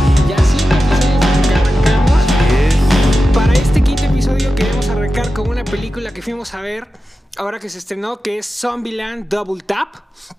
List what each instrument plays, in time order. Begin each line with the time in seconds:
Already playing: wobble bass C#2, synth drone F#3 C#4 F#4
0.07 kick
0.16 closed hi-hat, high bongo, high conga
0.37 wobble bass F#1, synth drone A4, kick, ride, high bongo
0.59 closed hi-hat
0.70 cross-stick, high bongo, high conga
0.80 ride
0.91 cross-stick, high bongo
1.01 closed hi-hat
1.22 snare, clap, ride, high bongo
1.33 closed hi-hat, high conga
1.43 closed hi-hat, high bongo
1.55 kick, cross-stick
1.65 ride
1.76 high bongo, low conga
1.85 cross-stick, closed hi-hat, high conga
1.97 high bongo
2.07 wobble bass F#1, kick, ride
2.27 snare, closed hi-hat, high bongo
2.39 cross-stick, high conga, low conga
2.50 ride, high bongo
2.71 closed hi-hat
2.82 high bongo
2.92 snare, clap, ride
3.03 closed hi-hat, high bongo, high conga, low conga
3.13 closed hi-hat
3.24 kick
3.34 ride, high bongo
3.46 kick
3.55 wobble bass E1, closed hi-hat, high bongo, high conga
3.67 wobble bass F#1
3.76 wobble bass F#1, synth drone F#3 C#4 G#4, kick
3.97 closed hi-hat
4.09 high conga
4.40 closed hi-hat
4.61 snare
4.72 closed hi-hat, high conga
4.82 closed hi-hat
5.15 low conga
5.24 closed hi-hat, high conga
5.45 wobble bass F#1, kick
5.66 snare, closed hi-hat
5.78 high conga, low conga
6.09 closed hi-hat
6.30 snare
6.41 wobble bass C#2, closed hi-hat, high conga, low conga
6.51 closed hi-hat
6.84 kick
6.93 closed hi-hat, high conga